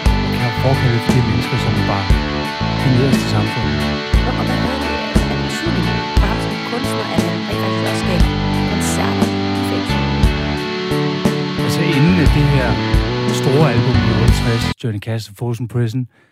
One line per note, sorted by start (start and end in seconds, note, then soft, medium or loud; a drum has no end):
0.04 0.36 G1 loud
0.04 0.38 B3 medium
0.04 0.39 D4 loud
0.04 0.38 G4 loud
0.04 0.40 A4 medium
0.04 kick loud
0.04 closed hi-hat medium
0.39 0.74 B3 medium
0.39 0.75 D4 medium
0.39 0.73 G4 medium
0.39 0.76 A4 medium
0.39 closed hi-hat medium
0.57 0.87 G1 medium
0.74 1.08 B3 medium
0.74 1.09 D4 medium
0.74 1.06 G4 medium
0.74 1.10 A4 medium
0.74 closed hi-hat medium
1.08 1.38 E1 medium
1.08 1.43 B3 medium
1.08 1.45 D4 medium
1.08 1.41 G4 medium
1.08 1.46 A4 medium
1.08 snare loud
1.08 closed hi-hat medium
1.41 1.76 B3 medium
1.41 1.75 D4 medium
1.41 1.74 G4 medium
1.41 closed hi-hat medium
1.46 1.78 D4 medium
1.46 1.79 A4 medium
1.59 1.89 G1 medium
1.76 2.09 B3 medium
1.76 2.11 D4 medium
1.76 2.08 G4 medium
1.76 2.12 A4 medium
1.76 closed hi-hat medium
2.10 2.40 D2 medium
2.10 2.45 A3 medium
2.10 2.46 D4 medium
2.10 2.46 F#4 loud
2.10 kick loud
2.10 closed hi-hat medium
2.45 2.78 A3 medium
2.45 2.79 D4 medium
2.45 2.79 F#4 medium
2.45 closed hi-hat medium
2.61 3.06 A1 medium
2.78 3.13 A3 medium
2.78 3.12 D4 medium
2.78 3.13 F#4 medium
2.78 closed hi-hat medium
3.11 3.41 A1 medium
3.11 3.47 A3 medium
3.11 3.47 D4 medium
3.11 3.47 F#4 loud
3.11 snare loud
3.11 closed hi-hat medium
3.46 3.81 A3 medium
3.46 3.81 D4 medium
3.46 3.81 F#4 medium
3.46 closed hi-hat medium
3.63 3.93 D2 medium
3.80 4.15 A3 medium
3.80 4.15 D4 medium
3.80 4.16 F#4 medium
3.80 closed hi-hat medium
4.13 4.65 A1 medium
4.13 4.48 A3 medium
4.13 4.49 D4 medium
4.13 4.49 F#4 medium
4.13 kick loud
4.13 closed hi-hat medium
4.47 4.82 A3 medium
4.47 4.83 D4 medium
4.47 4.84 F#4 medium
4.47 closed hi-hat medium
4.65 4.94 D2 medium
4.81 5.15 A3 medium
4.81 5.16 D4 medium
4.81 5.17 F#4 medium
4.81 closed hi-hat medium
5.15 5.45 C#2 medium
5.15 5.51 A3 medium
5.15 5.52 D4 medium
5.15 5.52 F#4 medium
5.15 kick medium
5.15 snare loud
5.15 closed hi-hat medium
5.48 5.82 A3 medium
5.48 5.83 D4 medium
5.48 5.83 F#4 medium
5.48 closed hi-hat medium
5.52 5.84 A3 medium
5.52 5.85 D4 medium
5.52 5.86 F#4 medium
5.66 5.96 A#1 medium
5.83 6.16 A3 medium
5.83 6.17 D4 medium
5.83 closed hi-hat medium
5.87 6.17 F#4 medium
6.16 6.47 A1 medium
6.16 7.86 E3 medium
6.16 kick loud
6.16 crash loud
6.21 7.90 A3 medium
6.21 7.87 C#4 medium
6.21 7.86 G4 medium
6.51 closed hi-hat medium
6.84 6.99 A2 medium
6.84 closed hi-hat medium
7.18 7.33 A2 medium
7.18 snare loud
7.18 closed hi-hat medium
7.52 7.97 A2 medium
7.52 closed hi-hat medium
7.84 8.19 E3 medium
7.84 8.21 A3 medium
7.84 8.17 C#4 medium
7.84 8.19 G4 medium
7.84 closed hi-hat medium
7.89 8.20 E3 medium
7.89 8.22 A3 medium
7.89 8.19 C#4 medium
8.04 8.18 A1 medium
8.20 8.65 G1 loud
8.20 9.87 G3 medium
8.20 9.88 B3 medium
8.20 9.91 D4 medium
8.20 kick loud
8.20 closed hi-hat medium
8.24 9.89 A4 medium
8.54 closed hi-hat medium
8.71 9.04 E2 medium
8.87 closed hi-hat medium
9.04 9.79 G2 medium
9.22 snare loud
9.22 closed hi-hat loud
9.55 closed hi-hat medium
9.89 10.19 C#2 medium
9.89 10.23 B3 medium
9.89 11.93 D4 medium
9.89 10.25 A4 medium
9.89 closed hi-hat medium
9.94 10.21 G3 medium
10.21 10.53 D2 medium
10.21 11.90 F#3 medium
10.21 11.90 A3 medium
10.21 kick loud
10.21 closed hi-hat loud
10.26 11.91 D4 medium
10.26 11.91 F#4 loud
10.57 closed hi-hat medium
10.91 11.06 D3 medium
10.91 closed hi-hat medium
11.25 11.40 D3 medium
11.25 snare loud
11.25 closed hi-hat medium
11.58 12.03 D3 medium
11.58 closed hi-hat medium
11.91 12.25 A3 medium
11.91 12.25 C#4 medium
11.91 12.28 D4 medium
11.91 12.24 F#4 medium
11.91 closed hi-hat medium
11.96 12.26 F#3 medium
12.09 12.24 F#2 medium
12.26 12.71 B1 loud
12.26 13.93 F#3 medium
12.26 13.93 A3 medium
12.26 13.94 B3 loud
12.26 13.94 D4 loud
12.26 kick loud
12.26 closed hi-hat medium
12.30 13.94 F#4 medium
12.60 closed hi-hat medium
12.76 13.10 A2 loud
12.94 kick medium
12.94 closed hi-hat medium
13.10 13.85 B2 loud
13.28 snare medium
13.61 high tom medium
13.78 mid tom medium
13.94 14.24 B1 medium
13.94 14.28 F#3 medium
13.94 14.27 B3 medium
13.94 14.28 D4 medium
13.94 14.27 F#4 medium
13.94 mid tom medium
13.99 14.29 A3 medium
14.28 14.43 G1 medium
14.28 14.63 B3 medium
14.28 14.64 D4 medium
14.28 14.61 G4 loud
14.28 kick loud
14.28 crash loud
14.61 14.73 E1 medium
14.61 14.73 B3 medium
14.61 14.73 D4 medium
14.61 14.73 G4 medium
14.61 ride medium